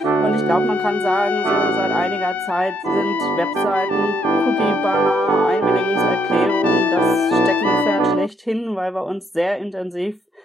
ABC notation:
X:1
M:4/4
L:1/16
Q:1/4=87
K:G
V:1 name="Trumpet"
f12- f2 a2 | b4 g b a2 g6 f2 | g4- g b a2 g2 a2 b2 z2 |]
V:2 name="French horn"
F12- F2 z2 | E2 D2 G4 E2 D2 B2 A2 | G2 F2 E8 D4 |]
V:3 name="Flugelhorn"
D2 z6 D2 z6 | D2 D2 D2 D2 D2 D2 D2 D2 | D2 D2 D2 D2 D2 D2 D2 D2 |]
V:4 name="Trombone"
A,2 z6 A,2 z6 | B,2 B,2 B,2 B,2 B,2 B,2 B,2 B,2 | B,2 B,2 B,2 B,2 B,2 B,2 B,2 B,2 |]
V:5 name="Tuba" clef=bass
D,,4 z4 A,,,4 z4 | G,,,2 G,,,2 G,,,2 G,,,2 G,,,2 G,,,2 G,,,2 G,,,2 | B,,,2 B,,,2 B,,,2 B,,,2 B,,,2 B,,,2 B,,,2 B,,,2 |]